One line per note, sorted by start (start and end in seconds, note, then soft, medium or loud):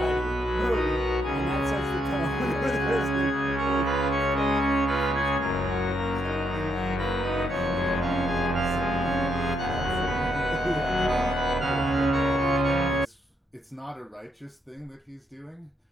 0.00 1.19 B1 medium
0.00 1.20 B2 medium
0.00 0.18 F#4 medium
0.00 0.68 B4 loud
0.19 0.43 B3 soft
0.45 0.69 F#3 soft
0.72 0.96 D#4 soft
0.72 1.17 A#4 medium
0.97 1.20 F#4 soft
1.24 3.29 C#2 medium
1.24 3.29 C#3 medium
1.24 3.55 G#4 medium
1.49 1.73 C#4 soft
1.75 1.99 F#4 soft
2.01 2.25 C#4 soft
2.29 2.52 F#3 soft
2.54 2.77 C#4 soft
2.79 3.03 F#4 soft
3.06 3.29 C#4 soft
3.31 5.36 C#2 medium
3.31 5.36 C#3 medium
3.58 3.81 C#4 soft
3.58 3.81 A#4 medium
3.86 4.09 F4 soft
3.86 4.08 B4 medium
4.11 4.34 C#4 soft
4.11 4.33 C#5 medium
4.36 4.60 G#3 soft
4.36 4.58 D#5 medium
4.61 4.85 C#4 soft
4.61 4.84 C#5 medium
4.87 5.12 F4 soft
4.87 5.10 B4 medium
5.15 5.37 C#4 soft
5.15 5.37 G#4 medium
5.41 7.46 F#1 medium
5.41 7.45 F#2 medium
5.41 6.94 A#4 medium
5.69 5.91 F#3 soft
5.96 6.18 A#3 soft
6.22 6.44 D#4 soft
6.47 6.70 D#3 soft
6.73 6.96 F#3 soft
6.99 7.22 A#3 soft
6.99 7.42 B4 medium
7.23 7.45 D#4 soft
7.49 9.52 F1 medium
7.49 9.52 F2 medium
7.49 7.94 C#5 medium
7.75 7.99 G#3 soft
8.01 8.25 C#4 soft
8.01 8.46 F5 medium
8.27 8.50 G#4 soft
8.54 8.77 F3 soft
8.54 9.54 F5 loud
8.79 9.02 G#3 soft
9.03 9.27 C#4 medium
9.31 9.53 G#4 soft
9.58 11.59 D#1 medium
9.58 11.58 D#2 medium
9.58 11.06 F#5 loud
9.83 10.05 F#3 soft
10.07 10.30 B3 medium
10.33 10.56 B4 medium
10.59 10.82 D#3 medium
10.83 11.07 F#3 medium
11.07 11.32 B3 medium
11.07 11.52 F#5 loud
11.35 11.57 B4 medium
11.61 13.05 C#2 medium
11.61 13.05 C#3 medium
11.61 12.04 F5 loud
11.86 12.09 C#4 medium
12.12 12.36 A#4 medium
12.12 12.56 C#5 loud
12.38 12.61 F4 medium
12.64 12.87 F3 medium
12.64 13.05 C#5 loud
12.89 13.05 C#4 medium